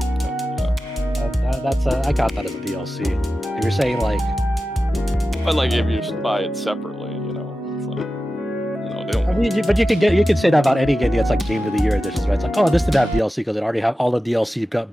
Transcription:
Already playing: analog synth bass B1, analog synth pad C#3 B3 D#4 A#4, felt piano B3 C#4 D#4 F#4 A#4
0.01 soft synth lead F#5, closed hi-hat
0.20 soft synth lead F#5, closed hi-hat
0.39 closed hi-hat
0.58 analog synth bass B1, soft synth lead D#5, kick, closed hi-hat
0.77 analog synth bass F#1, soft synth lead D#5, finger snap, closed hi-hat
0.96 analog synth bass F#1, closed hi-hat
1.15 closed hi-hat
1.34 kick, closed hi-hat
1.53 closed hi-hat
1.72 analog synth bass A#1, kick, closed hi-hat
1.89 analog synth bass A#1, felt piano B3 C#4 D#4 F#4, closed hi-hat
1.93 felt piano A#4
2.04 closed hi-hat
2.10 kick
2.16 closed hi-hat
2.29 finger snap, closed hi-hat
2.48 closed hi-hat
2.67 closed hi-hat
3.03 analog synth bass D#2, felt piano G3 C#4 D#4 F4, analog synth pad G3, kick, closed hi-hat
3.07 felt piano A#4
3.24 closed hi-hat
3.43 soft synth lead G5, closed hi-hat
3.62 analog synth bass G2, closed hi-hat
3.81 analog synth bass A#1, soft synth lead A#5, finger snap, closed hi-hat
4.00 analog synth bass A#1, closed hi-hat
4.19 soft synth lead G5, closed hi-hat
4.38 kick, closed hi-hat
4.57 closed hi-hat
4.76 analog synth bass G1, kick, closed hi-hat
4.89 soft synth lead E5
4.93 analog synth bass G1, felt piano G3 C#4 D#4 F4, soft synth lead F5, closed hi-hat
4.98 felt piano A#4
5.08 closed hi-hat
5.14 kick
5.20 closed hi-hat
5.31 analog synth bass D#2, analog synth pad D#3 E3 C#4, felt piano G3 C#4 D#4 E4, soft synth lead E5, finger snap, closed hi-hat
5.35 felt piano A#4
5.52 closed hi-hat
5.71 soft synth lead D#5, closed hi-hat
6.07 analog synth pad C#3 G#3 B3 F#4, felt piano G#3 C#4 D#4 F4, soft synth lead C#5
6.11 felt piano B4
6.17 felt piano F#4
7.97 felt piano G#3 C#4 D#4 F#4
8.01 felt piano B4
8.37 soft synth lead C#5
8.75 soft synth lead E5
9.11 analog synth bass A1, analog synth pad C#3 A3 B3 F#4, felt piano A3 C#4 E4 F#4, kick, closed hi-hat
9.16 felt piano B4
9.51 closed hi-hat
9.63 closed hi-hat
9.70 analog synth bass C#2, kick
9.76 closed hi-hat
9.89 analog synth bass E2, snare, closed hi-hat
10.08 analog synth bass E2
10.26 closed hi-hat
10.64 soft synth lead E5, closed hi-hat
10.84 analog synth bass A1
11.01 analog synth bass A1, felt piano A3 C#4 E4 F#4, soft synth lead F#5
11.05 felt piano B4
11.40 soft synth lead G#5, snare, closed hi-hat
11.78 soft synth lead F#5, kick, closed hi-hat
11.91 closed hi-hat
12.04 closed hi-hat
12.14 analog synth bass B1, analog synth pad D#3 A#4, felt piano B3 C#4 D#4 F#4, soft synth lead F5, kick, closed hi-hat
12.18 felt piano A#4
12.54 closed hi-hat
12.67 closed hi-hat
12.73 analog synth bass D#2, kick
12.79 closed hi-hat
12.92 analog synth bass F#1, snare, closed hi-hat
13.12 analog synth bass F#1

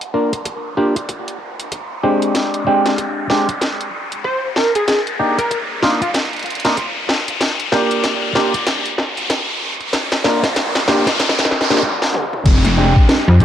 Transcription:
Already playing: riser
0.01 closed hi-hat
0.14 clav A#3 D4 F4 A#4
0.33 closed hi-hat
0.45 kick, closed hi-hat
0.77 clav A#3 D4 F4 G4
0.96 closed hi-hat
1.09 kick, closed hi-hat
1.28 closed hi-hat
1.59 closed hi-hat
1.72 kick, closed hi-hat
2.03 clav G#3 C4 D4 G4
2.22 closed hi-hat
2.35 kick, snare, closed hi-hat
2.54 closed hi-hat
2.67 clav G#3 C4 D4 G4
2.86 snare, closed hi-hat
2.98 kick, closed hi-hat
3.30 clav G#3 C4 D4 G4, snare
3.49 closed hi-hat
3.61 kick, snare, closed hi-hat
3.81 closed hi-hat
4.12 closed hi-hat
4.24 digital synth lead C5, kick
4.56 digital synth lead A#4, snare
4.75 digital synth lead G#4, closed hi-hat
4.88 digital synth lead G#4, kick, snare, closed hi-hat
5.07 closed hi-hat
5.19 clav A#3 D4 D#4 G4
5.38 digital synth lead A#4, closed hi-hat
5.51 kick, closed hi-hat
5.82 clav A#3 D4 D#4 F4, digital synth lead F4, snare
6.02 digital synth lead F4, closed hi-hat
6.14 kick, snare, closed hi-hat
6.33 closed hi-hat
6.36 closed hi-hat
6.39 closed hi-hat
6.43 closed hi-hat
6.46 closed hi-hat
6.50 closed hi-hat
6.55 closed hi-hat
6.60 closed hi-hat
6.65 clav A#3 D4 D#4 F4, snare, closed hi-hat
6.77 kick, closed hi-hat
7.09 snare
7.28 closed hi-hat
7.40 kick, snare, closed hi-hat
7.60 closed hi-hat
7.72 clav A#3 D4 F4 G4, snare
7.91 closed hi-hat
8.04 kick, snare, closed hi-hat
8.35 clav A#3 D4 F4 G4, snare
8.54 closed hi-hat
8.67 kick, snare, closed hi-hat
8.86 closed hi-hat
8.98 snare
9.17 closed hi-hat
9.30 kick, snare, closed hi-hat
9.81 closed hi-hat
9.93 kick, snare, closed hi-hat, noise sweep
10.12 snare, closed hi-hat
10.25 clav A#3 D4 F4 A#4, snare
10.44 snare, closed hi-hat
10.56 kick, snare, closed hi-hat
10.75 snare, closed hi-hat
10.88 clav A#3 D4 F4 G4, snare
11.07 snare, closed hi-hat
11.19 kick, snare, closed hi-hat
11.29 snare
11.39 snare, closed hi-hat
11.45 snare
11.51 snare
11.61 snare, closed hi-hat
11.70 clav A#3 D4 F4 G4, snare
11.77 snare
11.83 high tom
12.02 snare
12.14 mid tom
12.33 mid tom
12.46 detuned saw bass F1, kick, closed hi-hat, crash, downlifter
12.65 snare, closed hi-hat
12.77 clav G#3 C4 D4 G4
12.96 kick
13.09 snare, closed hi-hat
13.28 fm bass F2
13.40 clav G#3 C4 D4 G4, kick, closed hi-hat

